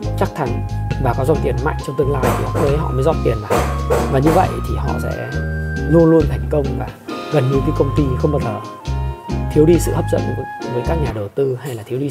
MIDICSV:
0, 0, Header, 1, 8, 480
1, 0, Start_track
1, 0, Key_signature, -4, "major"
1, 0, Tempo, 882353
1, 13, Time_signature, 4, 2, 24, 8
1, 6042, End_track
2, 0, Start_track
2, 0, Title_t, "Flute"
2, 0, Program_c, 0, 73
2, 21, Note_on_c, 0, 80, 89
2, 986, Note_on_c, 0, 84, 93
2, 994, Note_off_c, 0, 80, 0
2, 1469, Note_on_c, 0, 87, 90
2, 1477, Note_off_c, 0, 84, 0
2, 1947, Note_on_c, 0, 85, 95
2, 1955, Note_off_c, 0, 87, 0
2, 2276, Note_off_c, 0, 85, 0
2, 2425, Note_on_c, 0, 87, 90
2, 2617, Note_off_c, 0, 87, 0
2, 2634, Note_on_c, 0, 91, 69
2, 2665, Note_on_c, 0, 89, 98
2, 2673, Note_off_c, 0, 91, 0
2, 2790, Note_on_c, 0, 91, 102
2, 2798, Note_off_c, 0, 89, 0
2, 3505, Note_off_c, 0, 91, 0
2, 3863, Note_on_c, 0, 87, 116
2, 4106, Note_on_c, 0, 84, 107
2, 4114, Note_off_c, 0, 87, 0
2, 4580, Note_off_c, 0, 84, 0
2, 4583, Note_on_c, 0, 84, 97
2, 4788, Note_on_c, 0, 81, 76
2, 4796, Note_off_c, 0, 84, 0
2, 4824, Note_on_c, 0, 82, 101
2, 4832, Note_off_c, 0, 81, 0
2, 5027, Note_off_c, 0, 82, 0
2, 5027, Note_on_c, 0, 82, 74
2, 5063, Note_on_c, 0, 80, 102
2, 5071, Note_off_c, 0, 82, 0
2, 5781, Note_on_c, 0, 82, 109
2, 5789, Note_off_c, 0, 80, 0
2, 6042, Note_off_c, 0, 82, 0
2, 6042, End_track
3, 0, Start_track
3, 0, Title_t, "Grand piano"
3, 0, Program_c, 1, 0
3, 0, Control_c, 1, 64, 127
3, 0, Note_on_c, 1, 56, 62
3, 10, Note_on_c, 1, 63, 60
3, 19, Control_c, 1, 64, 0
3, 21, Note_on_c, 1, 65, 58
3, 31, Note_on_c, 1, 72, 70
3, 118, Control_c, 1, 64, 127
3, 1907, Note_off_c, 1, 56, 0
3, 1912, Note_off_c, 1, 63, 0
3, 1918, Note_off_c, 1, 65, 0
3, 1922, Note_on_c, 1, 58, 63
3, 1923, Note_off_c, 1, 72, 0
3, 1932, Note_on_c, 1, 63, 60
3, 1943, Control_c, 1, 64, 0
3, 1943, Note_on_c, 1, 65, 61
3, 1953, Note_on_c, 1, 73, 70
3, 2049, Control_c, 1, 64, 127
3, 2870, Note_off_c, 1, 58, 0
3, 2875, Note_off_c, 1, 63, 0
3, 2881, Note_off_c, 1, 65, 0
3, 2881, Note_on_c, 1, 58, 59
3, 2886, Note_off_c, 1, 73, 0
3, 2891, Note_on_c, 1, 63, 54
3, 2903, Note_on_c, 1, 66, 43
3, 2904, Control_c, 1, 64, 0
3, 2913, Note_on_c, 1, 73, 66
3, 2936, Note_off_c, 1, 66, 0
3, 2938, Note_on_c, 1, 67, 56
3, 2998, Control_c, 1, 64, 127
3, 3830, Note_off_c, 1, 58, 0
3, 3835, Note_off_c, 1, 63, 0
3, 3842, Note_on_c, 1, 58, 54
3, 3846, Note_off_c, 1, 73, 0
3, 3851, Note_on_c, 1, 63, 62
3, 3859, Note_off_c, 1, 67, 0
3, 3859, Note_on_c, 1, 65, 60
3, 3865, Control_c, 1, 64, 0
3, 3867, Note_on_c, 1, 68, 61
3, 3875, Note_on_c, 1, 75, 72
3, 3878, Note_on_c, 1, 60, 70
3, 3886, Note_off_c, 1, 58, 0
3, 3972, Control_c, 1, 64, 127
3, 5752, Note_off_c, 1, 63, 0
3, 5756, Note_off_c, 1, 65, 0
3, 5760, Note_off_c, 1, 68, 0
3, 5764, Note_off_c, 1, 75, 0
3, 5764, Note_on_c, 1, 58, 70
3, 5766, Note_off_c, 1, 60, 0
3, 5772, Note_on_c, 1, 63, 63
3, 5779, Note_on_c, 1, 65, 64
3, 5784, Control_c, 1, 64, 0
3, 5787, Note_on_c, 1, 68, 65
3, 5795, Note_on_c, 1, 73, 77
3, 5880, Control_c, 1, 64, 127
3, 6042, Note_off_c, 1, 58, 0
3, 6042, Note_off_c, 1, 63, 0
3, 6042, Note_off_c, 1, 65, 0
3, 6042, Note_off_c, 1, 68, 0
3, 6042, Note_off_c, 1, 73, 0
3, 6042, End_track
4, 0, Start_track
4, 0, Title_t, "Clean electric guitar"
4, 0, Program_c, 2, 27
4, 250, Note_on_c, 2, 56, 82
4, 252, Note_on_c, 2, 60, 86
4, 254, Note_on_c, 2, 65, 90
4, 310, Note_off_c, 2, 56, 0
4, 311, Note_off_c, 2, 60, 0
4, 312, Note_off_c, 2, 65, 0
4, 729, Note_on_c, 2, 56, 80
4, 733, Note_on_c, 2, 60, 88
4, 734, Note_on_c, 2, 65, 96
4, 790, Note_off_c, 2, 56, 0
4, 792, Note_off_c, 2, 60, 0
4, 793, Note_off_c, 2, 65, 0
4, 1210, Note_on_c, 2, 56, 80
4, 1213, Note_on_c, 2, 60, 81
4, 1215, Note_on_c, 2, 65, 87
4, 1271, Note_off_c, 2, 56, 0
4, 1272, Note_off_c, 2, 60, 0
4, 1274, Note_off_c, 2, 65, 0
4, 1691, Note_on_c, 2, 56, 85
4, 1695, Note_on_c, 2, 60, 81
4, 1697, Note_on_c, 2, 65, 89
4, 1752, Note_off_c, 2, 56, 0
4, 1754, Note_off_c, 2, 60, 0
4, 1755, Note_off_c, 2, 65, 0
4, 2172, Note_on_c, 2, 58, 78
4, 2176, Note_on_c, 2, 63, 75
4, 2179, Note_on_c, 2, 65, 79
4, 2233, Note_off_c, 2, 58, 0
4, 2234, Note_off_c, 2, 63, 0
4, 2236, Note_off_c, 2, 65, 0
4, 2652, Note_on_c, 2, 58, 80
4, 2656, Note_on_c, 2, 63, 83
4, 2659, Note_on_c, 2, 65, 81
4, 2713, Note_off_c, 2, 58, 0
4, 2715, Note_off_c, 2, 63, 0
4, 2716, Note_off_c, 2, 65, 0
4, 3135, Note_on_c, 2, 58, 81
4, 3138, Note_on_c, 2, 61, 74
4, 3140, Note_on_c, 2, 67, 82
4, 3194, Note_off_c, 2, 58, 0
4, 3196, Note_off_c, 2, 61, 0
4, 3197, Note_off_c, 2, 67, 0
4, 3614, Note_on_c, 2, 58, 81
4, 3618, Note_on_c, 2, 61, 74
4, 3620, Note_on_c, 2, 67, 86
4, 3674, Note_off_c, 2, 58, 0
4, 3676, Note_off_c, 2, 61, 0
4, 3677, Note_off_c, 2, 67, 0
4, 4093, Note_on_c, 2, 56, 79
4, 4096, Note_on_c, 2, 60, 87
4, 4098, Note_on_c, 2, 65, 92
4, 4154, Note_off_c, 2, 56, 0
4, 4155, Note_off_c, 2, 60, 0
4, 4156, Note_off_c, 2, 65, 0
4, 4572, Note_on_c, 2, 56, 86
4, 4576, Note_on_c, 2, 60, 98
4, 4579, Note_on_c, 2, 65, 106
4, 4633, Note_off_c, 2, 56, 0
4, 4635, Note_off_c, 2, 60, 0
4, 4637, Note_off_c, 2, 65, 0
4, 5054, Note_on_c, 2, 56, 84
4, 5058, Note_on_c, 2, 60, 85
4, 5061, Note_on_c, 2, 65, 90
4, 5114, Note_off_c, 2, 56, 0
4, 5116, Note_off_c, 2, 60, 0
4, 5117, Note_off_c, 2, 65, 0
4, 5532, Note_on_c, 2, 56, 84
4, 5535, Note_on_c, 2, 60, 87
4, 5538, Note_on_c, 2, 65, 90
4, 5593, Note_off_c, 2, 56, 0
4, 5595, Note_off_c, 2, 60, 0
4, 5596, Note_off_c, 2, 65, 0
4, 6013, Note_on_c, 2, 58, 88
4, 6016, Note_on_c, 2, 63, 91
4, 6018, Note_on_c, 2, 65, 101
4, 6042, Note_off_c, 2, 58, 0
4, 6042, Note_off_c, 2, 63, 0
4, 6042, Note_off_c, 2, 65, 0
4, 6042, End_track
5, 0, Start_track
5, 0, Title_t, "Saxophone section"
5, 0, Program_c, 3, 65
5, 3853, Note_on_c, 3, 65, 116
5, 3854, Note_on_c, 3, 48, 107
5, 3854, Note_on_c, 3, 56, 105
5, 4196, Note_off_c, 3, 48, 0
5, 4196, Note_off_c, 3, 56, 0
5, 4196, Note_off_c, 3, 65, 0
5, 4217, Note_on_c, 3, 63, 82
5, 4219, Note_on_c, 3, 48, 73
5, 4220, Note_on_c, 3, 56, 73
5, 4312, Note_off_c, 3, 63, 0
5, 4314, Note_off_c, 3, 48, 0
5, 4314, Note_off_c, 3, 56, 0
5, 4335, Note_on_c, 3, 65, 80
5, 4336, Note_on_c, 3, 48, 78
5, 4337, Note_on_c, 3, 56, 73
5, 4528, Note_off_c, 3, 65, 0
5, 4529, Note_off_c, 3, 48, 0
5, 4529, Note_off_c, 3, 56, 0
5, 4571, Note_on_c, 3, 56, 87
5, 4572, Note_on_c, 3, 48, 91
5, 4572, Note_on_c, 3, 63, 97
5, 4766, Note_off_c, 3, 48, 0
5, 4766, Note_off_c, 3, 56, 0
5, 4766, Note_off_c, 3, 63, 0
5, 4814, Note_on_c, 3, 56, 74
5, 4815, Note_on_c, 3, 48, 78
5, 4815, Note_on_c, 3, 65, 88
5, 5007, Note_off_c, 3, 56, 0
5, 5008, Note_off_c, 3, 48, 0
5, 5008, Note_off_c, 3, 65, 0
5, 5054, Note_on_c, 3, 48, 78
5, 5054, Note_on_c, 3, 63, 90
5, 5055, Note_on_c, 3, 56, 78
5, 5247, Note_off_c, 3, 48, 0
5, 5247, Note_off_c, 3, 63, 0
5, 5248, Note_off_c, 3, 56, 0
5, 5773, Note_on_c, 3, 56, 103
5, 5774, Note_on_c, 3, 46, 108
5, 5774, Note_on_c, 3, 65, 117
5, 6042, Note_off_c, 3, 46, 0
5, 6042, Note_off_c, 3, 56, 0
5, 6042, Note_off_c, 3, 65, 0
5, 6042, End_track
6, 0, Start_track
6, 0, Title_t, "Fingered electric bass"
6, 0, Program_c, 4, 33
6, 21, Note_on_c, 4, 32, 100
6, 135, Note_off_c, 4, 32, 0
6, 260, Note_on_c, 4, 31, 86
6, 374, Note_off_c, 4, 31, 0
6, 383, Note_on_c, 4, 32, 85
6, 492, Note_off_c, 4, 32, 0
6, 496, Note_on_c, 4, 32, 103
6, 725, Note_off_c, 4, 32, 0
6, 738, Note_on_c, 4, 36, 87
6, 966, Note_off_c, 4, 36, 0
6, 1103, Note_on_c, 4, 34, 85
6, 1213, Note_off_c, 4, 34, 0
6, 1221, Note_on_c, 4, 32, 83
6, 1448, Note_off_c, 4, 32, 0
6, 1460, Note_on_c, 4, 36, 85
6, 1687, Note_off_c, 4, 36, 0
6, 1701, Note_on_c, 4, 36, 78
6, 1816, Note_off_c, 4, 36, 0
6, 1944, Note_on_c, 4, 37, 95
6, 2287, Note_off_c, 4, 37, 0
6, 2306, Note_on_c, 4, 32, 88
6, 2415, Note_off_c, 4, 32, 0
6, 2421, Note_on_c, 4, 34, 94
6, 2536, Note_off_c, 4, 34, 0
6, 2552, Note_on_c, 4, 37, 92
6, 2658, Note_off_c, 4, 37, 0
6, 2667, Note_on_c, 4, 39, 88
6, 2779, Note_off_c, 4, 39, 0
6, 2906, Note_on_c, 4, 39, 90
6, 3132, Note_off_c, 4, 39, 0
6, 3148, Note_on_c, 4, 37, 78
6, 3260, Note_off_c, 4, 37, 0
6, 3381, Note_on_c, 4, 37, 84
6, 3726, Note_off_c, 4, 37, 0
6, 4108, Note_on_c, 4, 32, 92
6, 4332, Note_off_c, 4, 32, 0
6, 4342, Note_on_c, 4, 39, 98
6, 4569, Note_off_c, 4, 39, 0
6, 4827, Note_on_c, 4, 36, 102
6, 4939, Note_off_c, 4, 36, 0
6, 5067, Note_on_c, 4, 36, 85
6, 5179, Note_off_c, 4, 36, 0
6, 5190, Note_on_c, 4, 34, 92
6, 5298, Note_off_c, 4, 34, 0
6, 5301, Note_on_c, 4, 32, 92
6, 5646, Note_off_c, 4, 32, 0
6, 5908, Note_on_c, 4, 37, 87
6, 6016, Note_off_c, 4, 37, 0
6, 6042, End_track
7, 0, Start_track
7, 0, Title_t, "Muted clean electric guitar strokes"
7, 854, Note_on_c, 9, 29, 59
7, 909, Note_off_c, 9, 29, 0
7, 1333, Note_on_c, 9, 29, 46
7, 1387, Note_off_c, 9, 29, 0
7, 1574, Note_on_c, 9, 29, 47
7, 1628, Note_off_c, 9, 29, 0
7, 2776, Note_on_c, 9, 29, 47
7, 2830, Note_off_c, 9, 29, 0
7, 3259, Note_on_c, 9, 29, 42
7, 3313, Note_off_c, 9, 29, 0
7, 3500, Note_on_c, 9, 29, 39
7, 3554, Note_off_c, 9, 29, 0
7, 4696, Note_on_c, 9, 29, 48
7, 4751, Note_off_c, 9, 29, 0
7, 5178, Note_on_c, 9, 29, 56
7, 5232, Note_off_c, 9, 29, 0
7, 5417, Note_on_c, 9, 29, 46
7, 5471, Note_off_c, 9, 29, 0
7, 6042, End_track
8, 0, Start_track
8, 0, Title_t, "Drums"
8, 14, Note_on_c, 9, 42, 87
8, 68, Note_off_c, 9, 42, 0
8, 137, Note_on_c, 9, 42, 52
8, 191, Note_off_c, 9, 42, 0
8, 251, Note_on_c, 9, 42, 63
8, 306, Note_off_c, 9, 42, 0
8, 375, Note_on_c, 9, 42, 48
8, 430, Note_off_c, 9, 42, 0
8, 493, Note_on_c, 9, 36, 107
8, 494, Note_on_c, 9, 42, 100
8, 497, Note_on_c, 9, 37, 117
8, 547, Note_off_c, 9, 36, 0
8, 548, Note_off_c, 9, 42, 0
8, 552, Note_off_c, 9, 37, 0
8, 616, Note_on_c, 9, 42, 49
8, 670, Note_off_c, 9, 42, 0
8, 733, Note_on_c, 9, 42, 60
8, 787, Note_off_c, 9, 42, 0
8, 858, Note_on_c, 9, 42, 58
8, 913, Note_off_c, 9, 42, 0
8, 973, Note_on_c, 9, 42, 88
8, 1028, Note_off_c, 9, 42, 0
8, 1214, Note_on_c, 9, 42, 70
8, 1268, Note_off_c, 9, 42, 0
8, 1340, Note_on_c, 9, 42, 45
8, 1395, Note_off_c, 9, 42, 0
8, 1451, Note_on_c, 9, 42, 86
8, 1455, Note_on_c, 9, 36, 108
8, 1462, Note_on_c, 9, 37, 113
8, 1506, Note_off_c, 9, 42, 0
8, 1509, Note_off_c, 9, 36, 0
8, 1516, Note_off_c, 9, 37, 0
8, 1697, Note_on_c, 9, 46, 55
8, 1751, Note_off_c, 9, 46, 0
8, 1936, Note_on_c, 9, 42, 86
8, 1990, Note_off_c, 9, 42, 0
8, 2060, Note_on_c, 9, 42, 54
8, 2114, Note_off_c, 9, 42, 0
8, 2174, Note_on_c, 9, 42, 67
8, 2229, Note_off_c, 9, 42, 0
8, 2298, Note_on_c, 9, 42, 49
8, 2353, Note_off_c, 9, 42, 0
8, 2416, Note_on_c, 9, 36, 110
8, 2417, Note_on_c, 9, 42, 99
8, 2420, Note_on_c, 9, 37, 117
8, 2470, Note_off_c, 9, 36, 0
8, 2472, Note_off_c, 9, 42, 0
8, 2475, Note_off_c, 9, 37, 0
8, 2539, Note_on_c, 9, 42, 50
8, 2593, Note_off_c, 9, 42, 0
8, 2654, Note_on_c, 9, 42, 63
8, 2709, Note_off_c, 9, 42, 0
8, 2780, Note_on_c, 9, 42, 57
8, 2834, Note_off_c, 9, 42, 0
8, 2894, Note_on_c, 9, 42, 95
8, 2949, Note_off_c, 9, 42, 0
8, 3135, Note_on_c, 9, 42, 66
8, 3190, Note_off_c, 9, 42, 0
8, 3261, Note_on_c, 9, 42, 44
8, 3316, Note_off_c, 9, 42, 0
8, 3373, Note_on_c, 9, 42, 92
8, 3376, Note_on_c, 9, 36, 105
8, 3383, Note_on_c, 9, 37, 114
8, 3427, Note_off_c, 9, 42, 0
8, 3430, Note_off_c, 9, 36, 0
8, 3438, Note_off_c, 9, 37, 0
8, 3615, Note_on_c, 9, 42, 74
8, 3669, Note_off_c, 9, 42, 0
8, 3740, Note_on_c, 9, 37, 59
8, 3795, Note_off_c, 9, 37, 0
8, 3856, Note_on_c, 9, 49, 100
8, 3911, Note_off_c, 9, 49, 0
8, 3979, Note_on_c, 9, 42, 57
8, 4034, Note_off_c, 9, 42, 0
8, 4094, Note_on_c, 9, 42, 71
8, 4148, Note_off_c, 9, 42, 0
8, 4219, Note_on_c, 9, 42, 53
8, 4274, Note_off_c, 9, 42, 0
8, 4338, Note_on_c, 9, 36, 114
8, 4338, Note_on_c, 9, 42, 106
8, 4342, Note_on_c, 9, 37, 125
8, 4392, Note_off_c, 9, 36, 0
8, 4393, Note_off_c, 9, 42, 0
8, 4396, Note_off_c, 9, 37, 0
8, 4459, Note_on_c, 9, 42, 56
8, 4514, Note_off_c, 9, 42, 0
8, 4576, Note_on_c, 9, 42, 67
8, 4630, Note_off_c, 9, 42, 0
8, 4702, Note_on_c, 9, 42, 63
8, 4757, Note_off_c, 9, 42, 0
8, 4816, Note_on_c, 9, 42, 98
8, 4870, Note_off_c, 9, 42, 0
8, 5057, Note_on_c, 9, 42, 67
8, 5111, Note_off_c, 9, 42, 0
8, 5183, Note_on_c, 9, 42, 45
8, 5237, Note_off_c, 9, 42, 0
8, 5294, Note_on_c, 9, 42, 102
8, 5297, Note_on_c, 9, 36, 118
8, 5305, Note_on_c, 9, 37, 122
8, 5349, Note_off_c, 9, 42, 0
8, 5351, Note_off_c, 9, 36, 0
8, 5359, Note_off_c, 9, 37, 0
8, 5538, Note_on_c, 9, 42, 86
8, 5592, Note_off_c, 9, 42, 0
8, 5776, Note_on_c, 9, 42, 93
8, 5831, Note_off_c, 9, 42, 0
8, 5900, Note_on_c, 9, 42, 61
8, 5955, Note_off_c, 9, 42, 0
8, 6015, Note_on_c, 9, 42, 72
8, 6042, Note_off_c, 9, 42, 0
8, 6042, End_track
0, 0, End_of_file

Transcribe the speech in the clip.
chắc thắng và có dòng tiền mạnh trong tương lai thì họ mới họ mới rót tiền vào. Và như vậy thì họ sẽ luôn luôn thành công và gần như cái công ty không bao giờ thiếu đi sự hấp dẫn với, với các nhà đầu tư hay là thiếu đi